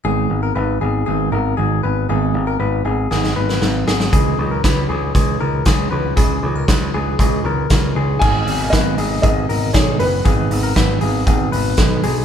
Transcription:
<<
  \new Staff \with { instrumentName = "Upright piano" } { \time 4/4 \key gis \minor \tempo 4 = 118 r1 | r1 | r1 | r1 |
gis''4 dis''4 dis''4 cis''8 b'8~ | b'2~ b'8 r4. | }
  \new Staff \with { instrumentName = "Clean electric guitar" } { \time 4/4 \key gis \minor gis'8. ais'16 b'8 gis'8 gis'8 ais'8 gis'8 b'8 | gis'8. ais'16 b'8 gis'8 gis'8 b'4 gis'8 | gis'8. ais'16 b'8 gis'8 gis'8 ais'8 gis'8 b'8 | gis'8. ais'16 b'8 gis'8 gis'8 ais'4 gis'8 |
gis'8. ais'16 b'8 gis'8 gis'8 ais'8 gis'8 b'8 | gis'8. ais'16 b'8 gis'8 gis'8 b'4 gis'8 | }
  \new Staff \with { instrumentName = "Steel-string acoustic guitar" } { \clef bass \time 4/4 \key gis \minor <gis, dis gis b dis'>8 <gis b dis'>8 <dis gis b dis'>8 <gis b dis'>8 <gis, dis gis b dis'>8 <gis b dis'>8 <dis gis b dis'>8 <gis b dis'>8 | <gis, dis gis b dis'>8 <gis b dis'>8 <dis gis b dis'>8 <gis b dis'>8 <gis, dis gis b dis'>8 <gis b dis'>8 <dis gis b dis'>8 <gis b dis'>8 | <cis e gis dis'>8 <e gis dis'>8 <cis e gis dis'>8 <e gis>8 <cis e gis dis'>8 <e gis dis'>8 <cis e gis dis'>8 <e gis dis'>8 | <cis e gis dis'>8 <e gis dis'>8 <cis e gis dis'>8 <e gis dis'>8 <cis e gis dis'>8 <e gis dis'>8 <cis e gis dis'>8 <e gis dis'>8 |
<gis, dis gis b dis'>8 <gis b dis'>8 <gis, dis gis b dis'>8 <gis b>8 <dis gis b>8 <gis b dis'>8 <gis, dis gis b dis'>8 <gis b dis'>8 | <gis, dis gis b dis'>8 <b dis'>8 <gis, dis gis b dis'>8 <gis b dis'>8 <dis gis b dis'>8 <gis b dis'>8 <gis, dis gis b dis'>8 <gis b dis'>8 | }
  \new Staff \with { instrumentName = "Picked electric bass" } { \clef bass \time 4/4 \key gis \minor gis,,8 gis,,8 gis,,8 gis,,8 gis,,8 gis,,8 gis,,8 gis,,8 | gis,,8 gis,,8 gis,,8 gis,,8 gis,,8 gis,,8 gis,,8 gis,,8 | cis,8 cis,8 cis,8 cis,8 cis,8 cis,8 cis,8 cis,8 | cis,8 cis,8 cis,8 cis,8 cis,8 cis,8 cis,8 cis,8 |
gis,,8 gis,,8 gis,,8 gis,,8 gis,,8 gis,,8 b,,8 fis,,8 | gis,,8 gis,,8 gis,,8 gis,,8 gis,,8 gis,,8 b,,8 b,,8 | }
  \new DrumStaff \with { instrumentName = "Drums" } \drummode { \time 4/4 r4 r4 r4 r4 | r4 r4 sn16 sn8 sn16 sn8 sn16 sn16 | <hh bd>4 <hh bd sn>4 <hh bd>4 <hh bd sn>4 | <hh bd>4 <hh bd sn>4 <hh bd>4 <hh bd sn>4 |
<cymc bd>8 hho8 <hh bd sn>8 hho8 <hh bd>8 hho8 <hh bd sn>8 hho8 | <hh bd>8 hho8 <hh bd sn>8 hho8 <hh bd>8 hho8 <hh bd sn>8 hho8 | }
>>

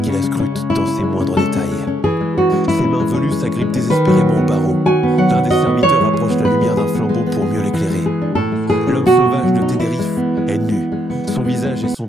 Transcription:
\new Staff \with { instrumentName = "Nylon-string guitar" } { \time 3/4 \key e \major \tempo 4 = 94 << { r4 e'4 a'4 | gis'8 fis'8 e'4. r8 | b'4. gis''8 fis''8 dis''8 | cis''4 b'4. r8 |
r4 a'8 gis'8 fis'4 | e'2 r4 | } \\ { cis16 gis16 cis'16 gis8 cis'16 gis16 cis'16 gis16 cis'16 gis16 cis'16 | e16 gis16 cis'16 gis8 cis'16 gis16 cis'16 gis16 cis'16 gis16 cis'16 | dis16 fis16 fis'16 b8 fis16 fis'16 b16 fis16 b16 fis'16 b16 | e16 gis16 gis'16 b8 gis16 gis'16 b16 gis16 b16 gis'16 b16 |
e16 gis16 gis'16 d'16 a,16 a16 e16 cis'16 b,16 a16 fis16 dis'16 | e16 gis16 b16 gis8 b16 gis16 b16 gis16 b16 gis16 b16 | } >> }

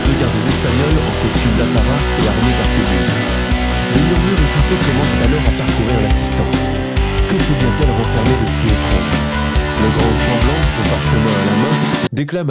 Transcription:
<<
  \new Staff \with { instrumentName = "Clean electric guitar" } { \time 4/4 \key d \mixolydian \tempo 4 = 139 <e g b>8 g8 g8 fis'8 b8 g8 b8 g8 | b,8 fis8 a8 fis'8 d'8 a8 d'8 a8 | b,8 fis8 a8 fis'8 d'8 a8 d'8 a8 | c4 c'8 g'8 d'8 g'8 d'8 c'8 |
g4 d'8 b'8 g'8 b'8 g'8 d8 | d4 d'8 b'8 fis'8 b'8 fis'8 d'8 | d4 d'8 b'8 fis'8 b'8 fis'8 d'8 | }
  \new Staff \with { instrumentName = "Distorted electric guitar" } { \clef bass \time 4/4 \key d \mixolydian <e, b, e>8 <e, b, e>8 <e, b, e>8 <e, b, e>8 <e, b, e>8 <e, b, e>8 <e, b, e>8 <e, b, e>8 | <b, fis b>8 <b, fis b>8 <b, fis b>8 <b, fis b>8 <b, fis b>8 <b, fis b>8 <b, fis b>8 <b, fis b>8 | <b, fis b>8 <b, fis b>8 <b, fis b>8 <b, fis b>8 <b, fis b>8 <b, fis b>8 <b, fis b>8 <b, fis b>8 | <c g c'>1 |
<g, d g>2.~ <g, d g>8 <d a d'>8~ | <d a d'>2.~ <d a d'>8 <d a d'>8~ | <d a d'>2.~ <d a d'>8 r8 | }
  \new Staff \with { instrumentName = "Overdriven electric guitar" } { \clef bass \time 4/4 \key d \mixolydian <e, b, e>8 <e, b, e>8 <e, b, e>8 <e, b, e>8 <e, b, e>8 <e, b, e>8 <e, b, e>8 <e, b, e>8 | <b, fis b>8 <b, fis b>8 <b, fis b>8 <b, fis b>8 <b, fis b>8 <b, fis b>8 <b, fis b>8 <b, fis b>8 | <b, fis b>8 <b, fis b>8 <b, fis b>8 <b, fis b>8 <b, fis b>8 <b, fis b>8 <b, fis b>8 <b, fis b>8 | r1 |
r1 | <d a d'>2 <d a d'>2 | <d a d'>2 <d a d'>2 | }
  \new Staff \with { instrumentName = "Picked electric bass" } { \clef bass \time 4/4 \key d \mixolydian e,,4 e,,8 e,8 e,,8 e,,8 b,,4 | b,,8 b,,8 b,,8 b,,8 b,,8 b,,8 a,8 b,,8 | b,,4 b,,8 b,8 b,,8 b,,8 fis,,4 | c,4 c,8 c,8 c,8 c,8 fis,,4 |
g,,4 g,,8 g,,8 g,,8 g,,8 cis,8 d,8 | d,4 d,8 d,8 d,8 d,8 c,4 | d,4 d,8 d,8 r2 | }
  \new DrumStaff \with { instrumentName = "Drums" } \drummode { \time 4/4 <hh bd>8 hh8 <hh sn>8 hh8 <hh bd>8 hh8 <hh sn>8 hh8 | <hh bd>8 hh8 <hh sn>8 hh8 <hh bd>8 hh8 <hh sn>8 hh8 | <hh bd>8 hh8 <hh sn>8 <hh bd>8 <hh bd>8 <hh bd>8 <hh sn>8 sn16 tomfh16 | <cymc bd>8 <bd cymr>8 <cymr sn>8 cymr8 <bd cymr>8 cymr8 <cymr sn>8 cymr8 |
<bd cymr>8 <bd cymr>8 <cymr sn>8 cymr8 <bd cymr>8 cymr16 sn16 <cymr sn>8 cymr8 | <bd cymr>8 <bd cymr>8 <cymr sn>8 cymr8 <bd cymr>8 cymr8 <cymr sn>8 cymr8 | <bd cymr>8 <bd cymr>8 <cymr sn>8 cymr8 r4 sn16 sn16 sn16 sn16 | }
>>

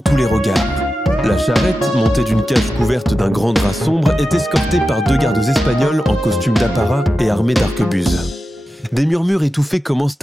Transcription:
<<
  \new Staff \with { instrumentName = "Analog synth lead" } { \time 4/4 \key f \minor \tempo 4 = 120 des''4 f''4 ees''4. des''8~ | des''4 r2. | ees''4 g''4 f''4 ees''4 | c''4 f''4 r2 |
r1 | }
  \new Staff \with { instrumentName = "Glass harmonica" } { \time 4/4 \key f \minor << { des''1~ | des''1 | g''1 | c''1 |
r1 | } \\ { <ees' f'>1 | <bes aes'>1 | <ees' bes'>1 | <f' aes'>1 |
r1 | } >> }
  \new Staff \with { instrumentName = "Synth arpeggio sound" } { \clef bass \time 4/4 \key f \minor f8 f8 r8 f'8 f8 f8 des''8 f'8 | aes8 aes8 r8 aes'8 aes8 aes8 bes'8 aes'8 | g8 g8 r8 g'8 g8 g8 bes'8 g'8 | aes8 aes8 r8 aes'8 aes8 aes8 c''8 aes'8 |
<aes c' f'>8 r2. r8 | }
  \new Staff \with { instrumentName = "Analog synth bass" } { \clef bass \time 4/4 \key f \minor des,16 r16 des,16 r8 des,16 des,16 r16 des,16 des16 des,16 r16 des,16 r16 des16 r16 | bes,,16 r16 bes,,16 r8 bes,,16 bes,,16 r16 bes,,16 bes,16 bes,,16 r16 bes,,16 r16 bes,16 r16 | ees,16 r16 ees,16 r8 ees,16 ees,16 r16 ees,16 ees16 ees,16 r16 ees,16 r16 ees16 r16 | f,16 r16 f,16 r8 f,16 f,16 r16 f,16 f16 f,16 r16 f,16 r16 f16 r16 |
f,,8 r2. r8 | }
  \new DrumStaff \with { instrumentName = "Drums" } \drummode { \time 4/4 bd4 <bd sn>4 bd4 <bd sn>4 | bd4 <bd sn>4 bd4 <bd sn>4 | bd4 <bd sn>4 bd4 <bd sn>4 | bd4 <bd sn>4 bd4 <bd sn>4 |
<cymc bd>4 r4 r4 r4 | }
>>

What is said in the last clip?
tous les regards. La charrette, montée d'une cage couverte d'un grand drap sombre, est escortée par deux gardes espagnols en costume d'apparat et armés d'arquebuses. Des murmures étouffés commencent